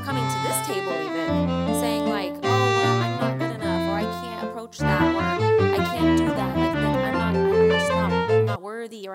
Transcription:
Already playing: D5
0.10 C3 A4
0.50 C4 E5
0.69 G4
0.89 C4 E5
1.09 E4
1.28 F2 D4
1.47 C4
1.66 A3 D4 F5
2.05 A3 F5
2.43 A2 C4 G4 F5
2.82 A#2 D4 F5
3.01 F4
3.20 C3 A#3 C4 E5
3.40 E4
3.60 F2 E4
4.00 A3 F4 C5
4.40 A3 C5
4.80 D2 D4
4.99 E2 E4
5.19 F2 F4
5.39 A2 A4
5.58 G2 G4
5.77 F2 F4
5.97 E2 E4
6.26 D2 D4
6.36 C2 C4
6.55 E2 E4
6.74 D2 D4
6.94 C2 C4
7.13 F2 F4 C5 A5
7.32 G4 C5 A5
7.52 F2 A4 C5 A5
7.70 C5 D5 A5
7.90 F2 C5 A5
8.09 A#4 C5 A5
8.28 A2 A4 C5 F5
8.47 C5 F5

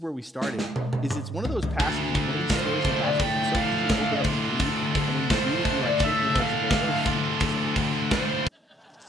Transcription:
0.42 snare
0.59 snare
0.76 high tom
0.93 high tom
1.10 mid tom
1.45 floor tom
1.63 floor tom
1.79 D2, kick, open hi-hat
2.14 D3, kick, open hi-hat
2.49 A2 F4 C5, kick, snare, open hi-hat
2.83 D3 A3, kick, open hi-hat
3.03 D5
3.18 A2 A3 G5, kick, open hi-hat
3.55 A2 D3 F5, kick, open hi-hat
3.89 D3 A3, kick, snare, open hi-hat
4.24 D3 F4, kick, open hi-hat
4.60 D2, kick, open hi-hat
4.95 D3, kick, open hi-hat
5.30 A2 F4 C5, kick, snare, open hi-hat
5.64 D3 A3, kick, open hi-hat
5.85 D5
6.00 A2 A3 E5, kick, open hi-hat
6.35 A2 D3, kick, open hi-hat
6.40 F5
6.69 D3 A3, kick, snare, open hi-hat
7.06 D3 F4, kick, open hi-hat
7.40 D2, kick, open hi-hat
7.76 D3, kick, open hi-hat
8.11 A2 F4 C5, kick, snare, open hi-hat
8.45 A3

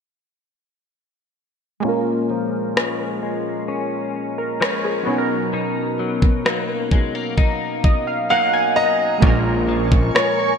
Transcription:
1.80 A#2 G#3 A#3
1.84 C#4 F4
1.88 A#4
2.30 F3
2.76 F3 G#3 C#4, cross-stick
3.22 G#3
3.68 C#4
4.38 A#4
4.61 F3 G#3 C#4 C#5, cross-stick
4.84 G#4
5.03 B2 F#3 B3
5.07 C#4 D#4
5.12 G#4
5.18 A#4
5.53 B2 D#4
5.99 F#3
6.22 kick
6.45 F#3 A#3 D#4, cross-stick
6.91 G#3, kick
7.15 A#3
7.38 D#4, kick
7.84 D#5, kick
8.07 F5
8.30 F#3 A#3 D#4 F5 F#5
8.53 G#5
8.76 D#5 A#5
9.18 G#3 A#3
9.22 A#1 A#2 C#4 F4 A#4 G#5 C#6, kick
9.26 A#4
9.69 F3
9.92 kick
10.15 C#5, cross-stick

